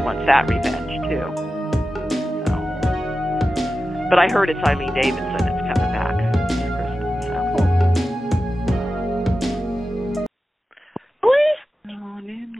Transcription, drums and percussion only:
0.48 kick
0.63 snare, closed hi-hat
1.37 closed hi-hat
1.73 kick, closed hi-hat
1.96 cross-stick
2.10 snare, closed hi-hat
2.46 kick, closed hi-hat
2.83 kick, closed hi-hat
3.41 kick
3.56 snare, closed hi-hat
4.29 closed hi-hat
4.66 kick, closed hi-hat
4.88 cross-stick
5.03 snare, closed hi-hat
5.39 kick, closed hi-hat
5.75 kick, closed hi-hat
6.34 kick
6.49 snare, closed hi-hat
7.22 closed hi-hat
7.58 kick, closed hi-hat
7.81 cross-stick
7.95 snare, closed hi-hat
8.32 kick, closed hi-hat
8.68 kick, closed hi-hat
9.26 kick
9.41 snare, closed hi-hat
10.15 closed hi-hat

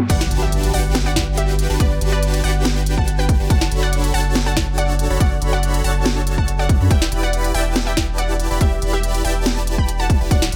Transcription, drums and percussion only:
0.10 kick, closed hi-hat, crash
0.21 snare
0.31 closed hi-hat
0.52 closed hi-hat
0.63 closed hi-hat
0.74 open hi-hat
0.95 snare, closed hi-hat
1.16 kick, snare, closed hi-hat
1.37 closed hi-hat
1.59 closed hi-hat
1.80 kick, closed hi-hat
2.01 closed hi-hat
2.23 closed hi-hat
2.34 closed hi-hat
2.44 open hi-hat
2.65 snare, closed hi-hat
2.86 closed hi-hat
2.97 kick
3.08 closed hi-hat
3.29 kick, closed hi-hat
3.50 kick, closed hi-hat
3.61 snare
3.72 closed hi-hat
3.93 closed hi-hat
4.04 closed hi-hat
4.14 open hi-hat
4.35 snare, closed hi-hat
4.57 kick, snare, closed hi-hat
4.78 closed hi-hat
4.99 closed hi-hat
5.20 kick, closed hi-hat
5.42 closed hi-hat
5.63 closed hi-hat
5.74 closed hi-hat
5.84 open hi-hat
6.06 snare, closed hi-hat
6.27 closed hi-hat
6.38 kick
6.48 closed hi-hat
6.69 kick, closed hi-hat
6.91 kick, closed hi-hat
7.02 snare
7.12 closed hi-hat
7.33 closed hi-hat
7.44 closed hi-hat
7.54 open hi-hat
7.76 snare, closed hi-hat
7.97 kick, snare, closed hi-hat
8.18 closed hi-hat
8.40 closed hi-hat
8.61 kick, closed hi-hat
8.82 closed hi-hat
9.03 closed hi-hat
9.15 closed hi-hat
9.25 open hi-hat
9.46 snare, closed hi-hat
9.67 closed hi-hat
9.78 kick
9.89 closed hi-hat
10.10 kick, closed hi-hat
10.31 kick, closed hi-hat
10.42 snare

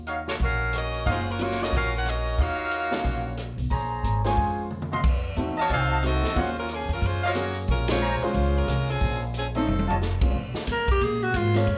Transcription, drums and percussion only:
0.07 closed hi-hat
0.28 snare
0.39 kick, open hi-hat
0.73 cross-stick, closed hi-hat
0.94 open hi-hat
1.06 kick, open hi-hat
1.39 closed hi-hat
1.51 snare
1.60 snare, open hi-hat
1.73 kick, open hi-hat
2.06 cross-stick, closed hi-hat
2.26 open hi-hat
2.38 kick, open hi-hat
2.71 closed hi-hat
2.92 snare
3.04 kick, open hi-hat
3.37 cross-stick, closed hi-hat
3.58 open hi-hat
3.71 kick, open hi-hat
4.04 closed hi-hat
4.24 snare, open hi-hat
4.37 kick, open hi-hat
4.71 mid tom
4.82 mid tom
4.93 mid tom
5.04 kick, crash
5.36 closed hi-hat
5.57 open hi-hat
5.70 kick, open hi-hat
6.03 cross-stick, closed hi-hat
6.23 snare, open hi-hat
6.36 kick, open hi-hat
6.69 closed hi-hat
6.89 open hi-hat
7.02 kick, open hi-hat
7.35 cross-stick, closed hi-hat
7.55 open hi-hat
7.68 kick, open hi-hat
7.88 snare, ride
8.21 open hi-hat
8.34 kick, open hi-hat
8.68 cross-stick, closed hi-hat
8.87 open hi-hat
9.00 kick, open hi-hat
9.34 closed hi-hat
9.55 open hi-hat
9.68 high tom
9.79 high tom
9.90 floor tom
10.02 snare
10.21 kick, crash
10.34 kick
10.54 snare
10.67 kick, hi-hat pedal, ride
10.88 kick, ride
11.01 kick, ride
11.34 kick, hi-hat pedal, ride
11.54 snare, ride
11.67 kick, ride

